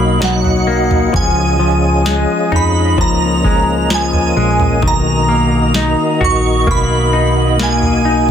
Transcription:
Already playing: B1 F#3 A#3 D#4 F#4 D#5 B5
0.20 F#3 F#5, snare
0.44 floor tom
0.67 A#3
0.91 floor tom
1.13 C#2 F3 C#4 F4 G#4 G#5, kick, floor tom
1.59 F3
2.05 G#3, snare
2.52 F2 D#4 B5, floor tom
2.98 C#2 F3 A#3 A#5, kick, floor tom
3.44 G#3, kick
3.90 F3 G#5, snare
4.13 floor tom
4.37 A#1 G#3
4.60 floor tom
4.82 B1 D#3 D#4 F#4, kick, floor tom
4.88 A#5
5.29 A#3
5.74 D#4, snare
6.21 A#1 F#4 C#6, floor tom
6.67 B1 A#3 B5, kick, floor tom
7.13 D#4
7.59 A#3 G#5, snare
7.82 floor tom
8.05 D#4

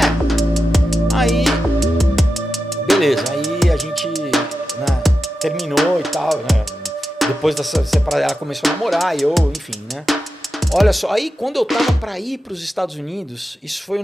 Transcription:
Already playing: A1 A3 E4 C5 D5
0.02 snare, closed hi-hat
0.20 A1
0.30 snare
0.38 closed hi-hat
0.56 closed hi-hat
0.74 kick, closed hi-hat
0.93 closed hi-hat
1.10 closed hi-hat
1.28 closed hi-hat
1.46 snare, closed hi-hat
1.65 A1
1.82 E2, closed hi-hat
2.00 C2, kick, closed hi-hat
2.18 D4, kick, closed hi-hat
2.36 closed hi-hat
2.54 closed hi-hat
2.72 closed hi-hat
2.90 snare, closed hi-hat
3.17 snare
3.26 closed hi-hat
3.44 closed hi-hat
3.62 kick, closed hi-hat
3.80 closed hi-hat
3.98 closed hi-hat
4.16 closed hi-hat
4.33 snare, closed hi-hat
4.51 closed hi-hat
4.69 closed hi-hat
4.87 kick, closed hi-hat
5.05 kick, closed hi-hat
5.24 closed hi-hat
5.41 closed hi-hat
5.59 closed hi-hat
5.77 snare, closed hi-hat
6.05 snare
6.13 closed hi-hat
6.31 closed hi-hat
6.49 kick, closed hi-hat
6.67 closed hi-hat
6.85 closed hi-hat
7.03 closed hi-hat
7.21 snare, closed hi-hat
7.57 closed hi-hat
7.75 kick, closed hi-hat
7.93 kick, closed hi-hat
8.11 closed hi-hat
8.29 closed hi-hat
8.65 snare, closed hi-hat
8.92 snare
9.01 closed hi-hat
9.19 closed hi-hat
9.37 kick, closed hi-hat
9.55 closed hi-hat
9.73 closed hi-hat
9.90 closed hi-hat
10.08 snare, closed hi-hat
10.26 closed hi-hat
10.44 closed hi-hat
10.54 snare
10.62 kick, closed hi-hat
10.67 closed hi-hat
10.72 closed hi-hat
10.76 closed hi-hat
10.80 kick
11.70 snare
11.80 snare
11.88 kick

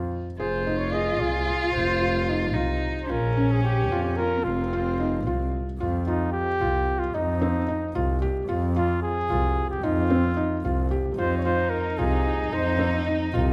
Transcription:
Already playing: F4
0.39 F1 F4 G#4 C5
0.67 D#4
0.78 C#5
0.92 G#4 D#5
1.20 C2 F4 G#4
1.47 F4
1.72 F1 C5
2.01 F4
2.29 D#4
2.54 C2 D#4 F4
3.02 C5
3.08 A#1 C#4 F4 A#4
3.37 C#4
3.52 G#4
3.63 G4
3.90 F2 F4
4.03 G4
4.17 F4 A#4
4.37 B3
4.43 F1 C4 F4
4.73 F4
5.00 D#4
5.25 C2 F4
5.79 F2 F4
6.06 D#4 F4
6.32 G4
6.60 C2 F4
6.99 F4
7.14 F2 D#4
7.42 C4
7.68 D#4
7.95 C2 F4
8.22 G4
8.48 F2 F4
8.76 F4
9.03 G#4
9.29 C2 F4
9.70 G4
9.82 F2 D#4 F4
10.10 C4
10.37 D#4
10.63 C2 F4
10.91 G4
11.16 F2 D#4 F4 C5
11.38 C#5
11.44 F4 C5
11.70 A#4
11.98 C2 F4 G#4
12.52 F2 D#4 C5
12.79 C4
13.07 D#4
13.33 C2 F4

